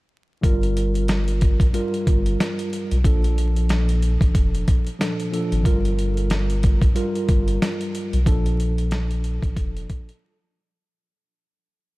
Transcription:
0.41 G1 G2 G3 F4 A#4, kick, closed hi-hat
0.63 closed hi-hat
0.77 closed hi-hat
0.95 closed hi-hat
1.08 snare, closed hi-hat
1.28 closed hi-hat
1.41 kick, closed hi-hat
1.60 A#1, kick, closed hi-hat
1.72 G2 G3 F4 A#4, closed hi-hat
1.94 closed hi-hat
2.07 G1, kick, closed hi-hat
2.26 closed hi-hat
2.40 snare, closed hi-hat
2.59 closed hi-hat
2.73 closed hi-hat
2.91 B1, closed hi-hat
3.04 A#1 A#2 F3 D4 A4, kick, closed hi-hat
3.24 closed hi-hat
3.38 closed hi-hat
3.56 closed hi-hat
3.69 snare, closed hi-hat
3.89 closed hi-hat
4.02 closed hi-hat
4.21 A1, kick, closed hi-hat
4.35 F1, kick, closed hi-hat
4.55 closed hi-hat
4.68 kick, closed hi-hat
4.87 closed hi-hat
4.98 A#2 F3 D4 A4, snare, closed hi-hat
5.20 closed hi-hat
5.31 A#2 F3 D4 A4, closed hi-hat
5.52 G#1, closed hi-hat
5.63 G1 G2 G3 F4 A#4, kick, closed hi-hat
5.85 closed hi-hat
5.99 closed hi-hat
6.17 closed hi-hat
6.30 snare, closed hi-hat
6.50 closed hi-hat
6.63 kick, closed hi-hat
6.82 A#1, kick, closed hi-hat
6.94 G2 G3 F4 A#4, closed hi-hat
7.16 closed hi-hat
7.29 G1, kick, closed hi-hat
7.48 closed hi-hat
7.62 snare, closed hi-hat
7.81 closed hi-hat
7.95 closed hi-hat
8.13 B1, closed hi-hat
8.25 A#1 A#2 F3 D4 A4, kick, closed hi-hat
8.46 closed hi-hat
8.60 closed hi-hat
8.78 closed hi-hat
8.91 snare, closed hi-hat
9.11 closed hi-hat
9.24 closed hi-hat
9.42 A1, kick, closed hi-hat
9.56 F1, kick, closed hi-hat
9.77 closed hi-hat
9.89 kick, closed hi-hat
10.09 closed hi-hat

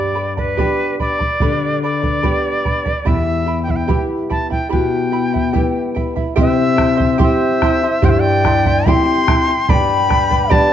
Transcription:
Already playing: G2 G4 B4 D5 G5 B5
0.15 B4 D5 G5 B5
0.37 B4 D5 B5, bombo low
0.57 B3 D4 G4 B4 D5 G5 B5, bombo low
1.00 B4 D5 G5 B5, bombo low
1.19 B4 D5 B5, bombo low
1.40 D3 G4 B4 D5 G5 B5, bombo low
1.83 B4 D5 G5 B5
2.02 B4 D5 B5, bombo low
2.23 B3 D4 G4 B4 D5 G5 B5, bombo low
2.64 B4 D5 G5 B5, bombo low
2.86 B4 D5 B5, bombo low
3.05 E2 E4 G4 E5 G5 B5, bombo low
3.46 E4 E5 G5 B5
3.63 G5
3.67 E4 E5 B5, bombo low
3.76 G5
3.88 B3 E4 G4 E5 G5 B5, bombo low
4.30 E4 E5 G5 A5 B5, bombo low
4.50 E4 E5 G5 B5, bombo low
4.69 B2 E4 G4 E5 G5 B5, bombo low
5.12 E4 E5 G5 B5
5.33 E4 E5 B5, bombo low
5.53 B3 E4 G4 E5 G5 B5, bombo low
5.95 E4 E5 G5 B5, bombo low
6.16 E4 E5 B5, bombo low
6.36 C3 E4 G4 C5 E5 G5 C6, bombo low
6.41 E5
6.76 E4 E5 G5 C6, bombo rim, bombo low
6.97 E4 E5 C6, bombo low
7.18 C4 E4 G4 C5 E5 G5 C6, bombo low
7.23 E5
7.62 E4 E5 G5 C6, bombo rim, bombo low
7.83 E4 E5 C6
8.02 G2 E4 G4 C5 E5 G5 C6, bombo low
8.10 C5 E5
8.18 D5 G5
8.44 E4 E5 G5 C6, bombo rim, bombo low
8.65 E4 E5 C6, bombo low
8.86 C4 E4 G4 E5 G5 B5 C6, bombo low
9.28 E4 E5 G5 C6, bombo rim, bombo low
9.48 E4 E5 C6
9.69 G2 G4 B4 D5 G5 B5, bombo low
10.09 B4 D5 G5 B5, bombo rim, bombo low
10.30 B4 D5 B5, bombo low
10.50 B3 D4 G4 B4 D5 G5 A5 B5, bombo low

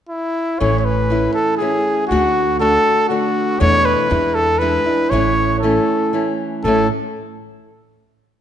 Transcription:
0.09 E4
0.60 A1 A2 E3 A3 C#4 E4 C#5
0.79 C#5
0.85 B4
1.10 E3 A3 C#4 E4
1.34 A4
1.57 E3 A3 C#4 G#4
1.62 E4
2.08 D2 D3 A3 D4 F#4
2.12 F#4
2.60 D3 A3 D4 F#4 A4
3.08 D3 A3 D4 F#4
3.60 E2 B2 E3 A3 D4 E4 C#5
3.85 B4
4.10 E2 E3 G#3 D4 E4
4.35 A4
4.59 E3 G#3 D4 E4 B4
4.86 E3 G#3 D4 E4
5.10 A1 A2 E3 A3 C#4 E4 C#5
5.60 E3 A3 C#4 A4
5.64 E4
6.13 E3 A3 C#4 E4
6.64 A1 A2 E3 A3 C#4 E4 A4

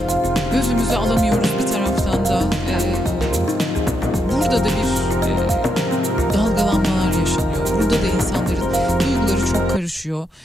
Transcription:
Already playing: F1 G#2 C3 F3 C4 F4
0.09 F5, cabasa
0.24 F1 F4, cabasa
0.36 G4, snare, cabasa
0.51 C4, cabasa
0.63 F4, cabasa
0.78 F4, cabasa
0.90 D#5, cabasa
1.05 C5, cabasa
1.16 F5, kick, cabasa
1.32 A#4, low conga, cabasa
1.43 G4, snare, cabasa
1.59 C4, cabasa
1.71 F4, cabasa
1.85 F4, udu, cabasa
1.98 F1 D#5, kick, cabasa
2.13 A#4, low conga, cabasa
2.25 F5, cabasa
2.40 F1 D#4, cabasa
2.52 D#5, snare, cabasa
2.67 C4, cabasa
2.79 F4, cabasa
2.94 F4, cabasa
3.05 C2 D#5, kick, cabasa
3.21 A#4, snare, udu, cabasa
3.33 F2 G4, cabasa
3.48 D#4, cabasa
3.60 D#5, snare, cabasa
3.75 G#4, udu, cabasa
3.87 C2 F4, kick, low conga, cabasa
4.02 F4, low conga, cabasa
4.14 F1 F4 A#4, kick, cabasa
4.29 C5, cabasa
4.41 F5, cabasa
4.56 F1 F4, cabasa
4.68 G4, snare, cabasa
4.83 C4, cabasa
4.95 F4, cabasa
5.11 F4, cabasa
5.22 D#5, cabasa
5.37 C5, cabasa
5.49 F5, kick, cabasa
5.64 A#4, low conga, cabasa
5.76 G4, snare, cabasa
5.91 C4, cabasa
6.03 F4, cabasa
6.18 F4, udu, cabasa
6.30 F1 D#5, kick, cabasa
6.45 A#4, cabasa
6.57 F5, cabasa
6.72 F1 D#4, cabasa
6.84 D#5, snare, cabasa
7.00 C4, cabasa
7.11 F4, cabasa
7.26 F4, cabasa
7.38 F1 D#5, kick, cabasa
7.53 A#4, udu, cabasa
7.65 G4, cabasa
7.80 D#4, cabasa
7.92 D#5, snare, cabasa
8.07 G#4, udu, cabasa
8.19 G#1 F4, kick, low conga, cabasa
8.34 F4, low conga, cabasa
8.46 F1 F4, kick, cabasa
8.61 C5, cabasa
8.73 F5, cabasa
8.88 F1 F4, cabasa
9.00 G4, snare, cabasa
9.15 C4, cabasa
9.28 F4, cabasa
9.43 F4, cabasa
9.54 D#5, cabasa
9.69 C5, cabasa

